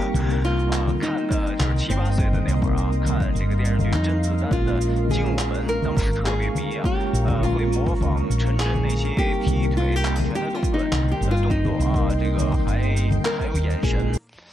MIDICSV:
0, 0, Header, 1, 6, 480
1, 0, Start_track
1, 0, Tempo, 582524
1, 1797, Time_signature, 4, 2, 24, 8
1, 11681, End_track
2, 0, Start_track
2, 0, Title_t, "Ambient pad"
2, 0, Program_c, 0, 92
2, 0, Note_on_c, 0, 70, 78
2, 0, Note_on_c, 0, 75, 72
2, 0, Note_on_c, 0, 79, 73
2, 0, Note_on_c, 0, 84, 89
2, 1778, Note_off_c, 0, 79, 0
2, 1796, Note_on_c, 0, 77, 70
2, 3683, Note_off_c, 0, 75, 0
2, 3684, Note_off_c, 0, 84, 0
2, 3717, Note_on_c, 0, 82, 74
2, 3717, Note_on_c, 0, 85, 87
2, 7524, Note_off_c, 0, 77, 0
2, 7524, Note_off_c, 0, 82, 0
2, 7524, Note_off_c, 0, 85, 0
2, 7558, Note_on_c, 0, 84, 83
2, 7559, Note_on_c, 0, 75, 66
2, 7560, Note_on_c, 0, 79, 70
2, 11365, Note_off_c, 0, 70, 0
2, 11365, Note_off_c, 0, 75, 0
2, 11365, Note_off_c, 0, 84, 0
2, 11366, Note_off_c, 0, 79, 0
2, 11396, Note_on_c, 0, 70, 75
2, 11396, Note_on_c, 0, 82, 71
2, 11397, Note_on_c, 0, 85, 82
2, 11400, Note_on_c, 0, 77, 74
2, 11681, Note_off_c, 0, 70, 0
2, 11681, Note_off_c, 0, 77, 0
2, 11681, Note_off_c, 0, 82, 0
2, 11681, Note_off_c, 0, 85, 0
2, 11681, End_track
3, 0, Start_track
3, 0, Title_t, "Nylon-string guitar"
3, 0, Program_c, 1, 24
3, 0, Note_on_c, 1, 67, 106
3, 365, Note_off_c, 1, 67, 0
3, 368, Note_on_c, 1, 65, 94
3, 845, Note_on_c, 1, 63, 92
3, 857, Note_off_c, 1, 65, 0
3, 1561, Note_off_c, 1, 63, 0
3, 1564, Note_on_c, 1, 60, 81
3, 2968, Note_off_c, 1, 60, 0
3, 3254, Note_on_c, 1, 63, 87
3, 3731, Note_on_c, 1, 65, 94
3, 3740, Note_off_c, 1, 63, 0
3, 4205, Note_off_c, 1, 65, 0
3, 4209, Note_on_c, 1, 68, 97
3, 4684, Note_off_c, 1, 68, 0
3, 4687, Note_on_c, 1, 70, 108
3, 5164, Note_off_c, 1, 70, 0
3, 5168, Note_on_c, 1, 68, 101
3, 5644, Note_off_c, 1, 68, 0
3, 5647, Note_on_c, 1, 67, 100
3, 6120, Note_off_c, 1, 67, 0
3, 6123, Note_on_c, 1, 65, 96
3, 7084, Note_off_c, 1, 65, 0
3, 7087, Note_on_c, 1, 68, 93
3, 7529, Note_off_c, 1, 68, 0
3, 7568, Note_on_c, 1, 67, 99
3, 8047, Note_off_c, 1, 67, 0
3, 8050, Note_on_c, 1, 65, 90
3, 8205, Note_off_c, 1, 65, 0
3, 8205, Note_on_c, 1, 67, 79
3, 8369, Note_off_c, 1, 67, 0
3, 8369, Note_on_c, 1, 68, 82
3, 8528, Note_off_c, 1, 68, 0
3, 8531, Note_on_c, 1, 67, 98
3, 8691, Note_off_c, 1, 67, 0
3, 8691, Note_on_c, 1, 65, 93
3, 8848, Note_on_c, 1, 63, 81
3, 8849, Note_off_c, 1, 65, 0
3, 9159, Note_on_c, 1, 67, 87
3, 9172, Note_off_c, 1, 63, 0
3, 9317, Note_off_c, 1, 67, 0
3, 9320, Note_on_c, 1, 65, 90
3, 9468, Note_off_c, 1, 65, 0
3, 9483, Note_on_c, 1, 63, 92
3, 10887, Note_off_c, 1, 63, 0
3, 10921, Note_on_c, 1, 70, 95
3, 11366, Note_off_c, 1, 70, 0
3, 11402, Note_on_c, 1, 68, 96
3, 11681, Note_off_c, 1, 68, 0
3, 11681, End_track
4, 0, Start_track
4, 0, Title_t, "Tine electric piano"
4, 0, Program_c, 2, 4
4, 0, Note_on_c, 2, 55, 86
4, 0, Note_on_c, 2, 58, 76
4, 0, Note_on_c, 2, 60, 81
4, 0, Note_on_c, 2, 63, 81
4, 0, Note_on_c, 2, 70, 100
4, 55, Control_c, 2, 64, 127
4, 203, Note_off_c, 2, 55, 0
4, 207, Note_off_c, 2, 58, 0
4, 212, Note_off_c, 2, 60, 0
4, 212, Note_on_c, 2, 55, 73
4, 214, Note_off_c, 2, 63, 0
4, 218, Note_off_c, 2, 70, 0
4, 224, Note_on_c, 2, 58, 68
4, 238, Note_on_c, 2, 60, 68
4, 254, Note_on_c, 2, 63, 65
4, 267, Note_on_c, 2, 70, 81
4, 1755, Note_off_c, 2, 55, 0
4, 1761, Note_off_c, 2, 58, 0
4, 1768, Note_off_c, 2, 60, 0
4, 1776, Note_off_c, 2, 63, 0
4, 1782, Note_off_c, 2, 70, 0
4, 1782, Note_on_c, 2, 55, 67
4, 1790, Note_on_c, 2, 58, 64
4, 1795, Note_on_c, 2, 60, 65
4, 1803, Note_on_c, 2, 63, 63
4, 1811, Note_on_c, 2, 75, 81
4, 2123, Note_off_c, 2, 55, 0
4, 2127, Note_off_c, 2, 58, 0
4, 2129, Note_off_c, 2, 60, 0
4, 2133, Note_on_c, 2, 55, 84
4, 2134, Note_off_c, 2, 63, 0
4, 2137, Note_off_c, 2, 75, 0
4, 2146, Note_on_c, 2, 58, 75
4, 2159, Note_on_c, 2, 60, 81
4, 2176, Note_on_c, 2, 63, 75
4, 2190, Note_on_c, 2, 70, 88
4, 3676, Note_off_c, 2, 55, 0
4, 3682, Note_off_c, 2, 58, 0
4, 3689, Note_off_c, 2, 60, 0
4, 3697, Note_off_c, 2, 63, 0
4, 3704, Note_off_c, 2, 70, 0
4, 3704, Note_on_c, 2, 56, 83
4, 3711, Note_on_c, 2, 58, 77
4, 3718, Note_on_c, 2, 61, 78
4, 3725, Note_on_c, 2, 65, 79
4, 3726, Control_c, 2, 64, 0
4, 3733, Note_on_c, 2, 70, 92
4, 3850, Control_c, 2, 64, 127
4, 4044, Note_off_c, 2, 56, 0
4, 4047, Note_off_c, 2, 58, 0
4, 4051, Note_off_c, 2, 61, 0
4, 4054, Note_off_c, 2, 65, 0
4, 4054, Note_on_c, 2, 56, 72
4, 4058, Note_off_c, 2, 70, 0
4, 4069, Note_on_c, 2, 58, 68
4, 4083, Note_on_c, 2, 61, 67
4, 4096, Note_on_c, 2, 65, 65
4, 4109, Note_on_c, 2, 70, 77
4, 5596, Note_off_c, 2, 56, 0
4, 5604, Note_off_c, 2, 58, 0
4, 5611, Note_off_c, 2, 61, 0
4, 5617, Note_off_c, 2, 65, 0
4, 5624, Note_off_c, 2, 70, 0
4, 5625, Note_on_c, 2, 56, 75
4, 5630, Note_on_c, 2, 58, 61
4, 5637, Note_on_c, 2, 61, 62
4, 5643, Note_on_c, 2, 65, 65
4, 5653, Note_on_c, 2, 73, 80
4, 5961, Note_off_c, 2, 56, 0
4, 5967, Note_off_c, 2, 58, 0
4, 5970, Note_off_c, 2, 61, 0
4, 5971, Note_on_c, 2, 56, 83
4, 5973, Note_off_c, 2, 65, 0
4, 5978, Note_off_c, 2, 73, 0
4, 5984, Note_on_c, 2, 58, 78
4, 5999, Note_on_c, 2, 61, 78
4, 6012, Note_on_c, 2, 65, 77
4, 6025, Note_on_c, 2, 70, 94
4, 7515, Note_off_c, 2, 56, 0
4, 7521, Note_off_c, 2, 58, 0
4, 7529, Note_off_c, 2, 61, 0
4, 7535, Note_off_c, 2, 65, 0
4, 7542, Note_off_c, 2, 70, 0
4, 7544, Note_on_c, 2, 55, 87
4, 7552, Note_on_c, 2, 58, 78
4, 7561, Note_on_c, 2, 60, 82
4, 7565, Note_on_c, 2, 63, 79
4, 7567, Control_c, 2, 64, 0
4, 7574, Note_on_c, 2, 70, 94
4, 7731, Control_c, 2, 64, 127
4, 7881, Note_off_c, 2, 55, 0
4, 7888, Note_off_c, 2, 58, 0
4, 7891, Note_on_c, 2, 55, 75
4, 7892, Note_off_c, 2, 60, 0
4, 7894, Note_off_c, 2, 63, 0
4, 7899, Note_off_c, 2, 70, 0
4, 7907, Note_on_c, 2, 58, 69
4, 7919, Note_on_c, 2, 60, 66
4, 7934, Note_on_c, 2, 63, 68
4, 7949, Note_on_c, 2, 70, 82
4, 9435, Note_off_c, 2, 55, 0
4, 9442, Note_off_c, 2, 58, 0
4, 9449, Note_off_c, 2, 60, 0
4, 9456, Note_off_c, 2, 63, 0
4, 9464, Note_off_c, 2, 70, 0
4, 9465, Note_on_c, 2, 55, 73
4, 9472, Note_on_c, 2, 58, 66
4, 9481, Note_on_c, 2, 60, 68
4, 9488, Note_on_c, 2, 63, 70
4, 9495, Note_on_c, 2, 75, 81
4, 9804, Note_off_c, 2, 55, 0
4, 9808, Note_off_c, 2, 58, 0
4, 9812, Note_off_c, 2, 60, 0
4, 9814, Note_on_c, 2, 55, 79
4, 9816, Note_off_c, 2, 63, 0
4, 9819, Note_off_c, 2, 75, 0
4, 9831, Note_on_c, 2, 58, 77
4, 9845, Note_on_c, 2, 60, 75
4, 9858, Note_on_c, 2, 63, 73
4, 9872, Note_on_c, 2, 70, 91
4, 11356, Note_off_c, 2, 55, 0
4, 11365, Note_off_c, 2, 58, 0
4, 11372, Note_off_c, 2, 60, 0
4, 11378, Note_off_c, 2, 63, 0
4, 11383, Note_on_c, 2, 56, 88
4, 11385, Note_off_c, 2, 70, 0
4, 11391, Note_on_c, 2, 58, 82
4, 11398, Note_on_c, 2, 61, 82
4, 11405, Note_on_c, 2, 65, 81
4, 11409, Control_c, 2, 64, 0
4, 11413, Note_on_c, 2, 70, 94
4, 11539, Control_c, 2, 64, 127
4, 11681, Note_off_c, 2, 56, 0
4, 11681, Note_off_c, 2, 58, 0
4, 11681, Note_off_c, 2, 61, 0
4, 11681, Note_off_c, 2, 65, 0
4, 11681, Note_off_c, 2, 70, 0
4, 11681, End_track
5, 0, Start_track
5, 0, Title_t, "Fretless electric bass"
5, 0, Program_c, 3, 35
5, 118, Note_on_c, 3, 36, 94
5, 778, Note_off_c, 3, 36, 0
5, 1317, Note_on_c, 3, 36, 82
5, 1483, Note_off_c, 3, 36, 0
5, 1560, Note_on_c, 3, 31, 93
5, 1979, Note_off_c, 3, 31, 0
5, 2040, Note_on_c, 3, 36, 94
5, 2699, Note_off_c, 3, 36, 0
5, 2760, Note_on_c, 3, 31, 91
5, 3241, Note_on_c, 3, 41, 89
5, 3253, Note_off_c, 3, 31, 0
5, 3660, Note_off_c, 3, 41, 0
5, 3718, Note_on_c, 3, 34, 90
5, 4858, Note_off_c, 3, 34, 0
5, 4917, Note_on_c, 3, 32, 78
5, 5338, Note_off_c, 3, 32, 0
5, 5877, Note_on_c, 3, 34, 88
5, 6538, Note_off_c, 3, 34, 0
5, 6597, Note_on_c, 3, 37, 82
5, 6763, Note_off_c, 3, 37, 0
5, 6838, Note_on_c, 3, 34, 79
5, 7498, Note_off_c, 3, 34, 0
5, 7799, Note_on_c, 3, 36, 96
5, 8458, Note_off_c, 3, 36, 0
5, 8997, Note_on_c, 3, 36, 83
5, 9163, Note_off_c, 3, 36, 0
5, 9236, Note_on_c, 3, 31, 98
5, 9657, Note_off_c, 3, 31, 0
5, 9719, Note_on_c, 3, 36, 94
5, 10378, Note_off_c, 3, 36, 0
5, 10438, Note_on_c, 3, 31, 97
5, 10858, Note_off_c, 3, 31, 0
5, 11156, Note_on_c, 3, 39, 72
5, 11322, Note_off_c, 3, 39, 0
5, 11396, Note_on_c, 3, 34, 85
5, 11681, Note_off_c, 3, 34, 0
5, 11681, End_track
6, 0, Start_track
6, 0, Title_t, "Drums"
6, 9, Note_on_c, 9, 69, 22
6, 91, Note_off_c, 9, 69, 0
6, 119, Note_on_c, 9, 64, 70
6, 126, Note_on_c, 9, 69, 72
6, 201, Note_off_c, 9, 64, 0
6, 208, Note_off_c, 9, 69, 0
6, 247, Note_on_c, 9, 69, 33
6, 330, Note_off_c, 9, 69, 0
6, 365, Note_on_c, 9, 69, 42
6, 448, Note_off_c, 9, 69, 0
6, 487, Note_on_c, 9, 69, 21
6, 569, Note_off_c, 9, 69, 0
6, 599, Note_on_c, 9, 39, 76
6, 606, Note_on_c, 9, 69, 72
6, 681, Note_off_c, 9, 39, 0
6, 688, Note_off_c, 9, 69, 0
6, 722, Note_on_c, 9, 64, 69
6, 729, Note_on_c, 9, 69, 32
6, 804, Note_off_c, 9, 64, 0
6, 812, Note_off_c, 9, 69, 0
6, 847, Note_on_c, 9, 69, 43
6, 930, Note_off_c, 9, 69, 0
6, 969, Note_on_c, 9, 69, 19
6, 1052, Note_off_c, 9, 69, 0
6, 1076, Note_on_c, 9, 36, 100
6, 1085, Note_on_c, 9, 69, 75
6, 1159, Note_off_c, 9, 36, 0
6, 1167, Note_off_c, 9, 69, 0
6, 1208, Note_on_c, 9, 69, 33
6, 1290, Note_off_c, 9, 69, 0
6, 1319, Note_on_c, 9, 39, 70
6, 1319, Note_on_c, 9, 64, 73
6, 1327, Note_on_c, 9, 69, 45
6, 1402, Note_off_c, 9, 39, 0
6, 1402, Note_off_c, 9, 64, 0
6, 1409, Note_off_c, 9, 69, 0
6, 1450, Note_on_c, 9, 69, 23
6, 1532, Note_off_c, 9, 69, 0
6, 1568, Note_on_c, 9, 69, 78
6, 1650, Note_off_c, 9, 69, 0
6, 1690, Note_on_c, 9, 69, 30
6, 1772, Note_off_c, 9, 69, 0
6, 1797, Note_on_c, 9, 36, 113
6, 1806, Note_on_c, 9, 69, 45
6, 1880, Note_off_c, 9, 36, 0
6, 1889, Note_off_c, 9, 69, 0
6, 1923, Note_on_c, 9, 64, 69
6, 1930, Note_on_c, 9, 69, 21
6, 2005, Note_off_c, 9, 64, 0
6, 2012, Note_off_c, 9, 69, 0
6, 2047, Note_on_c, 9, 69, 71
6, 2129, Note_off_c, 9, 69, 0
6, 2160, Note_on_c, 9, 36, 98
6, 2169, Note_on_c, 9, 69, 33
6, 2242, Note_off_c, 9, 36, 0
6, 2251, Note_off_c, 9, 69, 0
6, 2287, Note_on_c, 9, 69, 44
6, 2369, Note_off_c, 9, 69, 0
6, 2408, Note_on_c, 9, 69, 22
6, 2490, Note_off_c, 9, 69, 0
6, 2518, Note_on_c, 9, 64, 65
6, 2525, Note_on_c, 9, 69, 66
6, 2601, Note_off_c, 9, 64, 0
6, 2608, Note_off_c, 9, 69, 0
6, 2639, Note_on_c, 9, 36, 98
6, 2651, Note_on_c, 9, 69, 33
6, 2722, Note_off_c, 9, 36, 0
6, 2734, Note_off_c, 9, 69, 0
6, 2767, Note_on_c, 9, 69, 43
6, 2850, Note_off_c, 9, 69, 0
6, 2892, Note_on_c, 9, 69, 21
6, 2975, Note_off_c, 9, 69, 0
6, 3006, Note_on_c, 9, 69, 70
6, 3089, Note_off_c, 9, 69, 0
6, 3122, Note_on_c, 9, 64, 69
6, 3129, Note_on_c, 9, 69, 32
6, 3205, Note_off_c, 9, 64, 0
6, 3212, Note_off_c, 9, 69, 0
6, 3240, Note_on_c, 9, 39, 65
6, 3247, Note_on_c, 9, 69, 42
6, 3322, Note_off_c, 9, 39, 0
6, 3330, Note_off_c, 9, 69, 0
6, 3369, Note_on_c, 9, 69, 22
6, 3452, Note_off_c, 9, 69, 0
6, 3488, Note_on_c, 9, 69, 74
6, 3571, Note_off_c, 9, 69, 0
6, 3609, Note_on_c, 9, 69, 31
6, 3691, Note_off_c, 9, 69, 0
6, 3717, Note_on_c, 9, 36, 107
6, 3727, Note_on_c, 9, 69, 43
6, 3799, Note_off_c, 9, 36, 0
6, 3809, Note_off_c, 9, 69, 0
6, 3851, Note_on_c, 9, 69, 21
6, 3933, Note_off_c, 9, 69, 0
6, 3964, Note_on_c, 9, 69, 72
6, 4047, Note_off_c, 9, 69, 0
6, 4088, Note_on_c, 9, 69, 31
6, 4170, Note_off_c, 9, 69, 0
6, 4198, Note_on_c, 9, 64, 67
6, 4206, Note_on_c, 9, 69, 38
6, 4281, Note_off_c, 9, 64, 0
6, 4288, Note_off_c, 9, 69, 0
6, 4330, Note_on_c, 9, 69, 22
6, 4413, Note_off_c, 9, 69, 0
6, 4438, Note_on_c, 9, 39, 65
6, 4445, Note_on_c, 9, 69, 74
6, 4520, Note_off_c, 9, 39, 0
6, 4527, Note_off_c, 9, 69, 0
6, 4566, Note_on_c, 9, 69, 31
6, 4649, Note_off_c, 9, 69, 0
6, 4683, Note_on_c, 9, 69, 44
6, 4766, Note_off_c, 9, 69, 0
6, 4798, Note_on_c, 9, 64, 62
6, 4805, Note_on_c, 9, 69, 20
6, 4881, Note_off_c, 9, 64, 0
6, 4888, Note_off_c, 9, 69, 0
6, 4916, Note_on_c, 9, 36, 97
6, 4924, Note_on_c, 9, 69, 72
6, 4999, Note_off_c, 9, 36, 0
6, 5007, Note_off_c, 9, 69, 0
6, 5047, Note_on_c, 9, 69, 30
6, 5130, Note_off_c, 9, 69, 0
6, 5158, Note_on_c, 9, 39, 64
6, 5166, Note_on_c, 9, 69, 42
6, 5241, Note_off_c, 9, 39, 0
6, 5248, Note_off_c, 9, 69, 0
6, 5290, Note_on_c, 9, 69, 22
6, 5372, Note_off_c, 9, 69, 0
6, 5398, Note_on_c, 9, 64, 68
6, 5405, Note_on_c, 9, 69, 71
6, 5481, Note_off_c, 9, 64, 0
6, 5488, Note_off_c, 9, 69, 0
6, 5530, Note_on_c, 9, 69, 29
6, 5612, Note_off_c, 9, 69, 0
6, 5637, Note_on_c, 9, 36, 103
6, 5649, Note_on_c, 9, 69, 42
6, 5719, Note_off_c, 9, 36, 0
6, 5731, Note_off_c, 9, 69, 0
6, 5770, Note_on_c, 9, 69, 20
6, 5852, Note_off_c, 9, 69, 0
6, 5888, Note_on_c, 9, 69, 67
6, 5970, Note_off_c, 9, 69, 0
6, 6000, Note_on_c, 9, 36, 92
6, 6004, Note_on_c, 9, 64, 73
6, 6012, Note_on_c, 9, 69, 28
6, 6082, Note_off_c, 9, 36, 0
6, 6087, Note_off_c, 9, 64, 0
6, 6094, Note_off_c, 9, 69, 0
6, 6126, Note_on_c, 9, 69, 41
6, 6208, Note_off_c, 9, 69, 0
6, 6250, Note_on_c, 9, 69, 19
6, 6332, Note_off_c, 9, 69, 0
6, 6366, Note_on_c, 9, 69, 69
6, 6448, Note_off_c, 9, 69, 0
6, 6481, Note_on_c, 9, 36, 97
6, 6492, Note_on_c, 9, 69, 30
6, 6563, Note_off_c, 9, 36, 0
6, 6574, Note_off_c, 9, 69, 0
6, 6602, Note_on_c, 9, 64, 69
6, 6609, Note_on_c, 9, 69, 39
6, 6684, Note_off_c, 9, 64, 0
6, 6691, Note_off_c, 9, 69, 0
6, 6733, Note_on_c, 9, 69, 19
6, 6815, Note_off_c, 9, 69, 0
6, 6847, Note_on_c, 9, 69, 69
6, 6930, Note_off_c, 9, 69, 0
6, 6972, Note_on_c, 9, 69, 30
6, 7054, Note_off_c, 9, 69, 0
6, 7084, Note_on_c, 9, 39, 70
6, 7091, Note_on_c, 9, 69, 41
6, 7166, Note_off_c, 9, 39, 0
6, 7173, Note_off_c, 9, 69, 0
6, 7203, Note_on_c, 9, 64, 76
6, 7210, Note_on_c, 9, 69, 21
6, 7285, Note_off_c, 9, 64, 0
6, 7293, Note_off_c, 9, 69, 0
6, 7330, Note_on_c, 9, 69, 66
6, 7412, Note_off_c, 9, 69, 0
6, 7452, Note_on_c, 9, 69, 29
6, 7534, Note_off_c, 9, 69, 0
6, 7557, Note_on_c, 9, 36, 109
6, 7569, Note_on_c, 9, 69, 41
6, 7640, Note_off_c, 9, 36, 0
6, 7652, Note_off_c, 9, 69, 0
6, 7690, Note_on_c, 9, 69, 20
6, 7772, Note_off_c, 9, 69, 0
6, 7801, Note_on_c, 9, 64, 76
6, 7809, Note_on_c, 9, 69, 66
6, 7884, Note_off_c, 9, 64, 0
6, 7891, Note_off_c, 9, 69, 0
6, 7932, Note_on_c, 9, 69, 28
6, 8014, Note_off_c, 9, 69, 0
6, 8050, Note_on_c, 9, 69, 39
6, 8133, Note_off_c, 9, 69, 0
6, 8172, Note_on_c, 9, 69, 20
6, 8255, Note_off_c, 9, 69, 0
6, 8279, Note_on_c, 9, 39, 69
6, 8287, Note_on_c, 9, 69, 65
6, 8362, Note_off_c, 9, 39, 0
6, 8369, Note_off_c, 9, 69, 0
6, 8403, Note_on_c, 9, 64, 72
6, 8410, Note_on_c, 9, 69, 30
6, 8485, Note_off_c, 9, 64, 0
6, 8493, Note_off_c, 9, 69, 0
6, 8528, Note_on_c, 9, 69, 42
6, 8611, Note_off_c, 9, 69, 0
6, 8650, Note_on_c, 9, 69, 19
6, 8733, Note_off_c, 9, 69, 0
6, 8757, Note_on_c, 9, 36, 98
6, 8768, Note_on_c, 9, 69, 68
6, 8839, Note_off_c, 9, 36, 0
6, 8850, Note_off_c, 9, 69, 0
6, 8890, Note_on_c, 9, 69, 29
6, 8972, Note_off_c, 9, 69, 0
6, 9002, Note_on_c, 9, 39, 70
6, 9002, Note_on_c, 9, 64, 76
6, 9010, Note_on_c, 9, 69, 40
6, 9085, Note_off_c, 9, 39, 0
6, 9085, Note_off_c, 9, 64, 0
6, 9092, Note_off_c, 9, 69, 0
6, 9130, Note_on_c, 9, 69, 21
6, 9213, Note_off_c, 9, 69, 0
6, 9246, Note_on_c, 9, 69, 65
6, 9329, Note_off_c, 9, 69, 0
6, 9367, Note_on_c, 9, 69, 29
6, 9449, Note_off_c, 9, 69, 0
6, 9477, Note_on_c, 9, 36, 103
6, 9484, Note_on_c, 9, 69, 41
6, 9559, Note_off_c, 9, 36, 0
6, 9566, Note_off_c, 9, 69, 0
6, 9599, Note_on_c, 9, 64, 83
6, 9606, Note_on_c, 9, 69, 21
6, 9682, Note_off_c, 9, 64, 0
6, 9689, Note_off_c, 9, 69, 0
6, 9727, Note_on_c, 9, 69, 68
6, 9809, Note_off_c, 9, 69, 0
6, 9839, Note_on_c, 9, 36, 92
6, 9850, Note_on_c, 9, 69, 28
6, 9922, Note_off_c, 9, 36, 0
6, 9932, Note_off_c, 9, 69, 0
6, 9968, Note_on_c, 9, 69, 40
6, 10051, Note_off_c, 9, 69, 0
6, 10089, Note_on_c, 9, 69, 20
6, 10172, Note_off_c, 9, 69, 0
6, 10201, Note_on_c, 9, 64, 75
6, 10208, Note_on_c, 9, 69, 66
6, 10283, Note_off_c, 9, 64, 0
6, 10291, Note_off_c, 9, 69, 0
6, 10319, Note_on_c, 9, 36, 92
6, 10329, Note_on_c, 9, 69, 31
6, 10401, Note_off_c, 9, 36, 0
6, 10412, Note_off_c, 9, 69, 0
6, 10447, Note_on_c, 9, 69, 40
6, 10530, Note_off_c, 9, 69, 0
6, 10568, Note_on_c, 9, 69, 19
6, 10650, Note_off_c, 9, 69, 0
6, 10684, Note_on_c, 9, 69, 65
6, 10766, Note_off_c, 9, 69, 0
6, 10802, Note_on_c, 9, 64, 76
6, 10809, Note_on_c, 9, 69, 30
6, 10884, Note_off_c, 9, 64, 0
6, 10891, Note_off_c, 9, 69, 0
6, 10918, Note_on_c, 9, 39, 74
6, 10925, Note_on_c, 9, 69, 40
6, 11000, Note_off_c, 9, 39, 0
6, 11007, Note_off_c, 9, 69, 0
6, 11039, Note_on_c, 9, 36, 54
6, 11049, Note_on_c, 9, 69, 20
6, 11121, Note_off_c, 9, 36, 0
6, 11131, Note_off_c, 9, 69, 0
6, 11165, Note_on_c, 9, 69, 73
6, 11247, Note_off_c, 9, 69, 0
6, 11289, Note_on_c, 9, 69, 30
6, 11371, Note_off_c, 9, 69, 0
6, 11396, Note_on_c, 9, 36, 112
6, 11407, Note_on_c, 9, 69, 43
6, 11478, Note_off_c, 9, 36, 0
6, 11489, Note_off_c, 9, 69, 0
6, 11530, Note_on_c, 9, 69, 22
6, 11612, Note_off_c, 9, 69, 0
6, 11646, Note_on_c, 9, 69, 72
6, 11681, Note_off_c, 9, 69, 0
6, 11681, End_track
0, 0, End_of_file